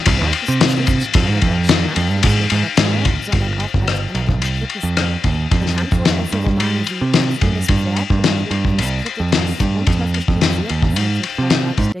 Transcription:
0.06 C2, kick, ride
0.21 D#2
0.33 ride
0.48 C3
0.61 snare, ride
0.87 kick, ride
1.14 F2, kick, ride
1.29 G#2
1.42 F2, kick, ride
1.69 snare, ride
1.96 F2, ride
2.10 G2
2.23 G#2, kick, ride
2.50 G#2, ride
2.77 G#2, snare, ride
3.05 D2, kick, ride
3.32 G1, kick, ride
3.60 ride
3.74 G1, kick
3.88 cross-stick, ride
4.15 B1, ride
4.29 kick
4.42 C2, ride
4.70 ride
4.83 F2
4.97 cross-stick, ride
5.24 D#2, kick, ride
5.51 F2, kick, ride
5.66 snare
5.78 ride
5.92 F2, kick
6.05 snare, ride
6.32 G2, ride
6.46 kick
6.60 G#2, ride
6.87 ride
7.01 C3
7.14 snare, ride
7.41 F#2, kick, ride
7.68 G2, kick, ride
7.96 ride
8.10 G2, kick
8.24 snare, ride
8.51 G2, ride
8.65 kick
8.79 C2, ride
9.06 ride
9.20 F2
9.32 snare, ride
9.60 G2, kick, ride
9.87 F2, kick, ride
10.14 ride
10.28 F2, kick
10.41 snare, ride
10.69 D#2, ride
10.82 kick
10.96 G#2, ride
11.23 ride
11.38 C3
11.50 snare, ride
11.78 G#2, kick, ride

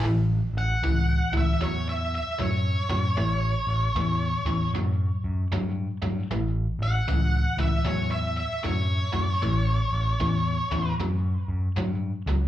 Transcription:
0.04 A1 A2 E3
0.54 A1
0.58 F#5
0.83 C#2 A2 E3
1.32 C#2 A2 E3
1.38 E5
1.61 E2 A2 F#3 C#5
1.89 E5
2.15 E5
2.39 F#2 A2 F#3 C#5
2.89 F#2 A2 F#3
3.17 A1 A2 E3
3.67 A1
3.95 E2 A2 E3
4.45 E2 A2 E3
4.74 F#2 A2 F#3
5.24 F#2
5.53 G2 A2 F#3
6.02 G2 A2 F#3
6.31 A1 A2 E3
6.79 A1 F#5
7.08 C#2 A2 E3
7.57 C#2 A2 E3 E5
7.85 E2 A2 F#3 C#5
8.11 E5
8.37 E5
8.64 F#2 A2 F#3 C#5
9.13 F#2 A2 F#3
9.42 A1 A2 E3
9.93 A1
10.20 E2 A2 E3
10.71 E2 A2 E3
11.00 F#2 A2 F#3
11.48 F#2
11.76 G2 A2 F#3
12.26 C#2 A2 F#3

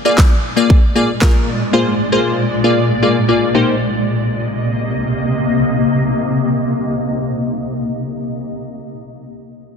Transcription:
Already playing: A#2 G#3 D5
0.05 A#3 F4 G#4 D5
0.18 kick, snare, clap
0.56 A#3 F4 G#4 D5
0.70 kick
0.95 A#3 F4 G#4 D5
1.21 A#3 F4 G#4 A#4, kick, snare, clap
1.73 A#3 F4 G#4 C5
2.12 A#3 F4 G#4 C5
2.64 A#3 F4 G#4 D5
3.03 A#3 F4 G#4 D5
3.29 A#3 F4 G#4 D5
3.55 C3 A#3 D#4 G4 C5 D#5

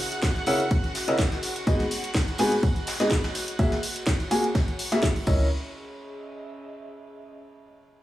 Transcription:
Already playing: C#4 F#4 G#4 E5 F#5
0.12 closed hi-hat, tambourine
0.22 kick, snare, closed hi-hat, ride, tambourine
0.36 snare, closed hi-hat, tambourine
0.46 C#3 C#4 E4 A#4 F#5, open hi-hat, ride, tambourine
0.60 closed hi-hat, tambourine
0.71 kick, closed hi-hat, ride, tambourine
0.84 closed hi-hat, tambourine
0.95 snare, open hi-hat, ride, tambourine
1.08 C#3 C#4 E4 A#4 D#5, closed hi-hat, ride, tambourine
1.18 kick, snare, closed hi-hat, ride, tambourine
1.32 snare, closed hi-hat, tambourine
1.43 open hi-hat, ride, tambourine
1.56 closed hi-hat, tambourine
1.67 G#2 B3 F#4 G#4 D#5, kick, closed hi-hat, ride, tambourine
1.79 B5, snare, closed hi-hat, tambourine
1.91 open hi-hat, ride, tambourine
2.04 D#5, closed hi-hat, tambourine
2.15 kick, snare, closed hi-hat, ride, tambourine
2.28 closed hi-hat, tambourine
2.38 G#2 B3 F#4 G#4 G#5, open hi-hat, tambourine
2.52 closed hi-hat, tambourine
2.63 kick, closed hi-hat, ride, tambourine
2.76 closed hi-hat, tambourine
2.87 snare, open hi-hat, ride, tambourine
3.00 G#2 B3 F#4 G#4 D#5, snare, closed hi-hat, ride, tambourine
3.11 kick, snare, closed hi-hat, tambourine
3.24 snare, closed hi-hat, ride, tambourine
3.35 snare, open hi-hat, ride, tambourine
3.48 closed hi-hat, tambourine
3.59 A#3 F#4 G#4 E5, kick, closed hi-hat, ride, tambourine
3.72 snare, closed hi-hat, tambourine
3.83 C#5, open hi-hat, ride, tambourine
3.96 closed hi-hat, tambourine
4.04 G#5, kick, snare, closed hi-hat, ride, tambourine
4.20 snare, closed hi-hat, tambourine
4.31 A#3 F#4 G#4 G#5, open hi-hat, ride, tambourine
4.43 A#5, closed hi-hat, tambourine
4.55 kick, snare, closed hi-hat, ride, tambourine
4.68 closed hi-hat, tambourine
4.79 open hi-hat, tambourine
4.92 A#3 F#4 G#4 E5, snare, closed hi-hat, ride, tambourine
5.03 kick, snare, closed hi-hat, tambourine
5.16 closed hi-hat, open hi-hat, tambourine
5.27 C#2 C#4 E4 A#4 D#5, kick, crash, tambourine
5.35 G#4
5.40 tambourine
5.66 D#5
5.73 E5

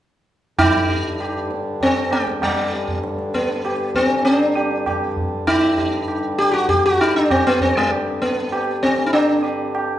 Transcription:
0.59 G2 D3 D#4, tabla na, tabla ge
0.90 G4, tabla ge
1.20 G4, tabla na
1.50 tabla te
1.81 C4, tabla tin, tabla ge
2.12 G#3, tabla na
2.26 tabla ke
2.42 G3, tabla na, tabla ge
2.73 G4, tabla te
2.88 tabla ge
3.04 tabla te
3.19 tabla te
3.34 B3, tabla ke
3.49 tabla te
3.65 G4, tabla na
3.95 C4, tabla ke
4.10 tabla te
4.25 D4, tabla na
4.56 G4, tabla na
4.86 G4, tabla na, tabla ge
5.17 tabla ge
5.47 D#4, tabla na, tabla ge
5.78 G4, tabla ge
6.08 tabla na
6.38 G4, tabla te
6.51 F#4 G4
6.69 G4, tabla tin, tabla ge
6.86 F#4
7.00 D#4, tabla na
7.16 D4
7.30 C4, tabla na, tabla ge
7.47 B3
7.61 C4, tabla ge
7.77 G#3
7.91 tabla na
8.22 B3, tabla ke
8.52 G4, tabla na
8.83 C4, tabla ke
8.99 tabla te
9.06 D#4
9.13 D4, tabla na
9.44 G4, tabla na
9.75 tabla na

